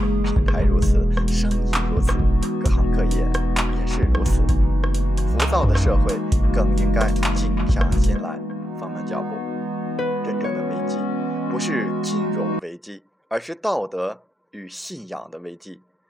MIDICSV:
0, 0, Header, 1, 5, 480
1, 0, Start_track
1, 0, Tempo, 458015
1, 863, Time_signature, 4, 2, 24, 8
1, 13197, End_track
2, 0, Start_track
2, 0, Title_t, "Harp"
2, 0, Program_c, 0, 46
2, 10466, Note_on_c, 0, 71, 97
2, 10943, Note_on_c, 0, 73, 79
2, 12613, Note_off_c, 0, 71, 0
2, 12947, Note_off_c, 0, 73, 0
2, 13197, End_track
3, 0, Start_track
3, 0, Title_t, "Ambient pad"
3, 0, Program_c, 1, 92
3, 0, Note_on_c, 1, 52, 81
3, 0, Note_on_c, 1, 56, 75
3, 0, Note_on_c, 1, 58, 77
3, 0, Note_on_c, 1, 63, 74
3, 0, Note_on_c, 1, 68, 92
3, 822, Note_off_c, 1, 52, 0
3, 822, Note_off_c, 1, 63, 0
3, 823, Note_off_c, 1, 58, 0
3, 843, Note_off_c, 1, 68, 0
3, 862, Note_on_c, 1, 59, 75
3, 862, Note_on_c, 1, 66, 88
3, 863, Note_on_c, 1, 52, 80
3, 863, Note_on_c, 1, 63, 75
3, 4662, Note_off_c, 1, 56, 0
3, 4664, Note_off_c, 1, 59, 0
3, 4664, Note_off_c, 1, 66, 0
3, 4702, Note_on_c, 1, 58, 74
3, 4703, Note_on_c, 1, 56, 79
3, 4703, Note_on_c, 1, 66, 87
3, 8500, Note_off_c, 1, 63, 0
3, 8501, Note_off_c, 1, 52, 0
3, 8504, Note_off_c, 1, 56, 0
3, 8504, Note_off_c, 1, 58, 0
3, 8504, Note_off_c, 1, 66, 0
3, 8542, Note_on_c, 1, 59, 77
3, 8542, Note_on_c, 1, 66, 94
3, 8543, Note_on_c, 1, 52, 85
3, 8543, Note_on_c, 1, 56, 75
3, 8543, Note_on_c, 1, 63, 76
3, 10444, Note_off_c, 1, 63, 0
3, 10463, Note_on_c, 1, 61, 77
3, 12344, Note_off_c, 1, 59, 0
3, 12363, Note_off_c, 1, 61, 0
3, 12382, Note_on_c, 1, 58, 74
3, 12382, Note_on_c, 1, 63, 79
3, 13197, Note_off_c, 1, 52, 0
3, 13197, Note_off_c, 1, 56, 0
3, 13197, Note_off_c, 1, 58, 0
3, 13197, Note_off_c, 1, 63, 0
3, 13197, Note_off_c, 1, 66, 0
3, 13197, End_track
4, 0, Start_track
4, 0, Title_t, "808-style bass"
4, 0, Program_c, 2, 38
4, 0, Note_on_c, 2, 30, 113
4, 341, Note_off_c, 2, 30, 0
4, 380, Note_on_c, 2, 30, 112
4, 612, Note_off_c, 2, 30, 0
4, 624, Note_on_c, 2, 28, 107
4, 853, Note_off_c, 2, 28, 0
4, 864, Note_on_c, 2, 28, 108
4, 2021, Note_off_c, 2, 28, 0
4, 2063, Note_on_c, 2, 28, 102
4, 2293, Note_off_c, 2, 28, 0
4, 2301, Note_on_c, 2, 28, 106
4, 2532, Note_off_c, 2, 28, 0
4, 2783, Note_on_c, 2, 28, 108
4, 4181, Note_off_c, 2, 28, 0
4, 4221, Note_on_c, 2, 35, 110
4, 4452, Note_off_c, 2, 35, 0
4, 4464, Note_on_c, 2, 28, 109
4, 4694, Note_off_c, 2, 28, 0
4, 4704, Note_on_c, 2, 30, 107
4, 5543, Note_on_c, 2, 37, 99
4, 5559, Note_off_c, 2, 30, 0
4, 5885, Note_off_c, 2, 37, 0
4, 5904, Note_on_c, 2, 42, 97
4, 6133, Note_off_c, 2, 42, 0
4, 6141, Note_on_c, 2, 30, 107
4, 6372, Note_off_c, 2, 30, 0
4, 6623, Note_on_c, 2, 30, 109
4, 8021, Note_off_c, 2, 30, 0
4, 8060, Note_on_c, 2, 30, 107
4, 8292, Note_off_c, 2, 30, 0
4, 8304, Note_on_c, 2, 28, 106
4, 8533, Note_off_c, 2, 28, 0
4, 13197, End_track
5, 0, Start_track
5, 0, Title_t, "Drums"
5, 380, Note_on_c, 9, 36, 103
5, 485, Note_off_c, 9, 36, 0
5, 506, Note_on_c, 9, 37, 98
5, 610, Note_off_c, 9, 37, 0
5, 624, Note_on_c, 9, 36, 99
5, 729, Note_off_c, 9, 36, 0
5, 863, Note_on_c, 9, 36, 115
5, 863, Note_on_c, 9, 42, 78
5, 967, Note_off_c, 9, 42, 0
5, 968, Note_off_c, 9, 36, 0
5, 1229, Note_on_c, 9, 37, 91
5, 1333, Note_off_c, 9, 37, 0
5, 1341, Note_on_c, 9, 42, 73
5, 1446, Note_off_c, 9, 42, 0
5, 1583, Note_on_c, 9, 42, 58
5, 1688, Note_off_c, 9, 42, 0
5, 1820, Note_on_c, 9, 42, 81
5, 1825, Note_on_c, 9, 39, 106
5, 1924, Note_off_c, 9, 42, 0
5, 1930, Note_off_c, 9, 39, 0
5, 2063, Note_on_c, 9, 36, 96
5, 2168, Note_off_c, 9, 36, 0
5, 2188, Note_on_c, 9, 37, 100
5, 2293, Note_off_c, 9, 37, 0
5, 2300, Note_on_c, 9, 36, 100
5, 2405, Note_off_c, 9, 36, 0
5, 2543, Note_on_c, 9, 42, 79
5, 2647, Note_off_c, 9, 42, 0
5, 2783, Note_on_c, 9, 36, 116
5, 2783, Note_on_c, 9, 42, 77
5, 2888, Note_off_c, 9, 36, 0
5, 2888, Note_off_c, 9, 42, 0
5, 3261, Note_on_c, 9, 42, 77
5, 3366, Note_off_c, 9, 42, 0
5, 3503, Note_on_c, 9, 42, 58
5, 3508, Note_on_c, 9, 37, 96
5, 3608, Note_off_c, 9, 42, 0
5, 3613, Note_off_c, 9, 37, 0
5, 3739, Note_on_c, 9, 42, 80
5, 3745, Note_on_c, 9, 39, 111
5, 3844, Note_off_c, 9, 42, 0
5, 3850, Note_off_c, 9, 39, 0
5, 4221, Note_on_c, 9, 36, 101
5, 4325, Note_off_c, 9, 36, 0
5, 4346, Note_on_c, 9, 37, 101
5, 4451, Note_off_c, 9, 37, 0
5, 4463, Note_on_c, 9, 42, 78
5, 4464, Note_on_c, 9, 36, 101
5, 4568, Note_off_c, 9, 42, 0
5, 4569, Note_off_c, 9, 36, 0
5, 4703, Note_on_c, 9, 36, 114
5, 4703, Note_on_c, 9, 42, 78
5, 4808, Note_off_c, 9, 36, 0
5, 4808, Note_off_c, 9, 42, 0
5, 5069, Note_on_c, 9, 37, 88
5, 5174, Note_off_c, 9, 37, 0
5, 5182, Note_on_c, 9, 42, 76
5, 5287, Note_off_c, 9, 42, 0
5, 5423, Note_on_c, 9, 42, 56
5, 5528, Note_off_c, 9, 42, 0
5, 5661, Note_on_c, 9, 42, 81
5, 5666, Note_on_c, 9, 39, 109
5, 5766, Note_off_c, 9, 42, 0
5, 5771, Note_off_c, 9, 39, 0
5, 5904, Note_on_c, 9, 36, 99
5, 6008, Note_off_c, 9, 36, 0
5, 6028, Note_on_c, 9, 37, 98
5, 6133, Note_off_c, 9, 37, 0
5, 6141, Note_on_c, 9, 36, 100
5, 6245, Note_off_c, 9, 36, 0
5, 6383, Note_on_c, 9, 42, 78
5, 6488, Note_off_c, 9, 42, 0
5, 6623, Note_on_c, 9, 42, 81
5, 6624, Note_on_c, 9, 36, 115
5, 6728, Note_off_c, 9, 36, 0
5, 6728, Note_off_c, 9, 42, 0
5, 7102, Note_on_c, 9, 42, 75
5, 7206, Note_off_c, 9, 42, 0
5, 7344, Note_on_c, 9, 42, 49
5, 7350, Note_on_c, 9, 37, 98
5, 7424, Note_off_c, 9, 42, 0
5, 7424, Note_on_c, 9, 42, 47
5, 7454, Note_off_c, 9, 37, 0
5, 7504, Note_off_c, 9, 42, 0
5, 7504, Note_on_c, 9, 42, 49
5, 7581, Note_off_c, 9, 42, 0
5, 7581, Note_on_c, 9, 42, 79
5, 7586, Note_on_c, 9, 39, 105
5, 7685, Note_off_c, 9, 42, 0
5, 7691, Note_off_c, 9, 39, 0
5, 8060, Note_on_c, 9, 36, 102
5, 8165, Note_off_c, 9, 36, 0
5, 8186, Note_on_c, 9, 37, 101
5, 8291, Note_off_c, 9, 37, 0
5, 8303, Note_on_c, 9, 42, 66
5, 8304, Note_on_c, 9, 36, 99
5, 8408, Note_off_c, 9, 42, 0
5, 8409, Note_off_c, 9, 36, 0
5, 8423, Note_on_c, 9, 42, 64
5, 8528, Note_off_c, 9, 42, 0
5, 13197, End_track
0, 0, End_of_file